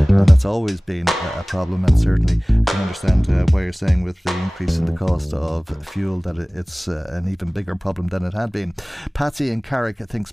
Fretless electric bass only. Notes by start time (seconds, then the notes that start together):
0.09 G2
1.88 A1
2.49 A1
3.08 A1
3.29 C2
4.68 E2
5.08 D2
5.69 D2
6.28 D2
6.48 G2
7.29 muted fretless electric bass stroke
7.48 A1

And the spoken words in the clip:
and that's always been a, problem. And certainly, I can understand uh, why you're saying with the increase in the cost of fuel that it's uh, an even bigger problem than it had been. Patsy in Carrick thinks